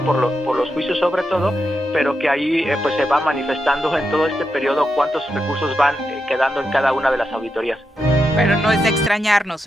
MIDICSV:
0, 0, Header, 1, 8, 480
1, 0, Start_track
1, 0, Key_signature, -3, "minor"
1, 0, Tempo, 657895
1, 18, Time_signature, 4, 2, 24, 8
1, 3378, Tempo, 671141
1, 6551, End_track
2, 0, Start_track
2, 0, Title_t, "Violin"
2, 0, Program_c, 0, 40
2, 22, Note_on_c, 0, 72, 70
2, 370, Note_off_c, 0, 72, 0
2, 383, Note_on_c, 0, 70, 59
2, 490, Note_off_c, 0, 70, 0
2, 495, Note_on_c, 0, 72, 69
2, 848, Note_off_c, 0, 72, 0
2, 856, Note_on_c, 0, 74, 59
2, 970, Note_off_c, 0, 74, 0
2, 974, Note_on_c, 0, 72, 75
2, 1682, Note_off_c, 0, 72, 0
2, 1940, Note_on_c, 0, 80, 79
2, 2272, Note_off_c, 0, 80, 0
2, 2305, Note_on_c, 0, 79, 70
2, 2351, Note_off_c, 0, 79, 0
2, 2425, Note_on_c, 0, 77, 74
2, 2908, Note_on_c, 0, 75, 69
2, 2919, Note_off_c, 0, 77, 0
2, 3146, Note_on_c, 0, 74, 62
2, 3157, Note_off_c, 0, 75, 0
2, 3263, Note_off_c, 0, 74, 0
2, 3267, Note_on_c, 0, 72, 60
2, 3386, Note_on_c, 0, 75, 65
2, 3397, Note_off_c, 0, 72, 0
2, 3742, Note_on_c, 0, 77, 57
2, 3753, Note_off_c, 0, 75, 0
2, 3857, Note_off_c, 0, 77, 0
2, 3861, Note_on_c, 0, 80, 77
2, 4349, Note_on_c, 0, 79, 66
2, 4360, Note_off_c, 0, 80, 0
2, 5547, Note_off_c, 0, 79, 0
2, 5782, Note_on_c, 0, 75, 76
2, 6113, Note_off_c, 0, 75, 0
2, 6133, Note_on_c, 0, 77, 74
2, 6254, Note_on_c, 0, 79, 89
2, 6265, Note_off_c, 0, 77, 0
2, 6551, Note_off_c, 0, 79, 0
2, 6551, End_track
3, 0, Start_track
3, 0, Title_t, "Violin section"
3, 0, Program_c, 1, 48
3, 15, Note_on_c, 1, 63, 66
3, 374, Note_off_c, 1, 63, 0
3, 376, Note_on_c, 1, 62, 56
3, 495, Note_off_c, 1, 62, 0
3, 497, Note_on_c, 1, 63, 60
3, 852, Note_on_c, 1, 65, 52
3, 856, Note_off_c, 1, 63, 0
3, 974, Note_off_c, 1, 65, 0
3, 977, Note_on_c, 1, 63, 60
3, 1698, Note_off_c, 1, 63, 0
3, 1935, Note_on_c, 1, 72, 69
3, 2269, Note_off_c, 1, 72, 0
3, 2297, Note_on_c, 1, 70, 60
3, 2410, Note_on_c, 1, 68, 60
3, 2415, Note_off_c, 1, 70, 0
3, 2894, Note_off_c, 1, 68, 0
3, 2894, Note_on_c, 1, 66, 56
3, 3132, Note_off_c, 1, 66, 0
3, 3137, Note_on_c, 1, 65, 51
3, 3186, Note_off_c, 1, 65, 0
3, 3256, Note_on_c, 1, 63, 50
3, 3376, Note_off_c, 1, 63, 0
3, 3380, Note_on_c, 1, 66, 58
3, 3738, Note_off_c, 1, 66, 0
3, 3739, Note_on_c, 1, 68, 51
3, 3856, Note_off_c, 1, 68, 0
3, 3858, Note_on_c, 1, 72, 73
3, 4330, Note_off_c, 1, 72, 0
3, 4343, Note_on_c, 1, 72, 51
3, 5520, Note_off_c, 1, 72, 0
3, 5783, Note_on_c, 1, 63, 85
3, 6114, Note_off_c, 1, 63, 0
3, 6137, Note_on_c, 1, 65, 68
3, 6254, Note_off_c, 1, 65, 0
3, 6254, Note_on_c, 1, 67, 83
3, 6551, Note_off_c, 1, 67, 0
3, 6551, End_track
4, 0, Start_track
4, 0, Title_t, "Violin section"
4, 0, Program_c, 2, 48
4, 503, Note_on_c, 2, 63, 59
4, 857, Note_off_c, 2, 63, 0
4, 1456, Note_on_c, 2, 63, 55
4, 1813, Note_off_c, 2, 63, 0
4, 2414, Note_on_c, 2, 63, 50
4, 2772, Note_off_c, 2, 63, 0
4, 3378, Note_on_c, 2, 63, 54
4, 3734, Note_off_c, 2, 63, 0
4, 4335, Note_on_c, 2, 63, 53
4, 4696, Note_off_c, 2, 63, 0
4, 5302, Note_on_c, 2, 62, 51
4, 5659, Note_off_c, 2, 62, 0
4, 5779, Note_on_c, 2, 75, 86
4, 6112, Note_off_c, 2, 75, 0
4, 6139, Note_on_c, 2, 77, 81
4, 6251, Note_on_c, 2, 79, 98
4, 6255, Note_off_c, 2, 77, 0
4, 6551, Note_off_c, 2, 79, 0
4, 6551, End_track
5, 0, Start_track
5, 0, Title_t, "Viola section"
5, 0, Program_c, 3, 48
5, 497, Note_on_c, 3, 60, 51
5, 853, Note_off_c, 3, 60, 0
5, 1460, Note_on_c, 3, 60, 54
5, 1815, Note_off_c, 3, 60, 0
5, 2413, Note_on_c, 3, 60, 52
5, 2771, Note_off_c, 3, 60, 0
5, 3378, Note_on_c, 3, 60, 46
5, 3734, Note_off_c, 3, 60, 0
5, 4342, Note_on_c, 3, 60, 53
5, 4700, Note_off_c, 3, 60, 0
5, 5301, Note_on_c, 3, 59, 45
5, 5659, Note_off_c, 3, 59, 0
5, 5774, Note_on_c, 3, 51, 67
5, 6225, Note_off_c, 3, 51, 0
5, 6253, Note_on_c, 3, 51, 73
5, 6551, Note_off_c, 3, 51, 0
5, 6551, End_track
6, 0, Start_track
6, 0, Title_t, "Lute"
6, 0, Program_c, 4, 24
6, 0, Note_on_c, 4, 60, 43
6, 5, Note_on_c, 4, 63, 39
6, 14, Note_on_c, 4, 48, 44
6, 392, Note_off_c, 4, 48, 0
6, 977, Note_on_c, 4, 43, 46
6, 1356, Note_off_c, 4, 43, 0
6, 1894, Note_off_c, 4, 60, 0
6, 1899, Note_on_c, 4, 56, 42
6, 1900, Note_off_c, 4, 63, 0
6, 1913, Note_on_c, 4, 60, 38
6, 1922, Note_on_c, 4, 63, 43
6, 1934, Note_on_c, 4, 44, 42
6, 2312, Note_off_c, 4, 44, 0
6, 2848, Note_off_c, 4, 56, 0
6, 2855, Note_off_c, 4, 60, 0
6, 2860, Note_off_c, 4, 63, 0
6, 2878, Note_on_c, 4, 60, 39
6, 2888, Note_on_c, 4, 63, 37
6, 2901, Note_on_c, 4, 44, 42
6, 3280, Note_off_c, 4, 44, 0
6, 3820, Note_off_c, 4, 60, 0
6, 3825, Note_off_c, 4, 63, 0
6, 3840, Note_on_c, 4, 60, 34
6, 3851, Note_on_c, 4, 63, 38
6, 3859, Note_on_c, 4, 43, 43
6, 4239, Note_off_c, 4, 43, 0
6, 4784, Note_off_c, 4, 60, 0
6, 4790, Note_off_c, 4, 63, 0
6, 4805, Note_on_c, 4, 59, 40
6, 4814, Note_on_c, 4, 62, 37
6, 4826, Note_on_c, 4, 43, 43
6, 5203, Note_off_c, 4, 43, 0
6, 5745, Note_off_c, 4, 59, 0
6, 5749, Note_off_c, 4, 62, 0
6, 5761, Note_on_c, 4, 60, 53
6, 5769, Note_on_c, 4, 63, 52
6, 5781, Note_on_c, 4, 48, 57
6, 5995, Note_off_c, 4, 48, 0
6, 6022, Note_on_c, 4, 44, 58
6, 6235, Note_off_c, 4, 44, 0
6, 6265, Note_on_c, 4, 41, 61
6, 6478, Note_off_c, 4, 41, 0
6, 6500, Note_on_c, 4, 38, 60
6, 6551, Note_off_c, 4, 38, 0
6, 6551, Note_off_c, 4, 60, 0
6, 6551, Note_off_c, 4, 63, 0
6, 6551, End_track
7, 0, Start_track
7, 0, Title_t, "Cello section"
7, 0, Program_c, 5, 48
7, 17, Note_on_c, 5, 48, 65
7, 394, Note_off_c, 5, 48, 0
7, 979, Note_on_c, 5, 43, 66
7, 1358, Note_off_c, 5, 43, 0
7, 1939, Note_on_c, 5, 44, 62
7, 2316, Note_off_c, 5, 44, 0
7, 2899, Note_on_c, 5, 44, 55
7, 3280, Note_off_c, 5, 44, 0
7, 3860, Note_on_c, 5, 43, 65
7, 4240, Note_off_c, 5, 43, 0
7, 4826, Note_on_c, 5, 43, 58
7, 5203, Note_off_c, 5, 43, 0
7, 5783, Note_on_c, 5, 48, 81
7, 6003, Note_off_c, 5, 48, 0
7, 6023, Note_on_c, 5, 44, 72
7, 6254, Note_off_c, 5, 44, 0
7, 6258, Note_on_c, 5, 41, 65
7, 6493, Note_off_c, 5, 41, 0
7, 6498, Note_on_c, 5, 38, 70
7, 6551, Note_off_c, 5, 38, 0
7, 6551, End_track
8, 0, Start_track
8, 0, Title_t, "Double bass section"
8, 0, Program_c, 6, 48
8, 5784, Note_on_c, 6, 36, 70
8, 6004, Note_off_c, 6, 36, 0
8, 6021, Note_on_c, 6, 32, 66
8, 6253, Note_off_c, 6, 32, 0
8, 6261, Note_on_c, 6, 29, 73
8, 6495, Note_off_c, 6, 29, 0
8, 6504, Note_on_c, 6, 38, 73
8, 6551, Note_off_c, 6, 38, 0
8, 6551, End_track
0, 0, End_of_file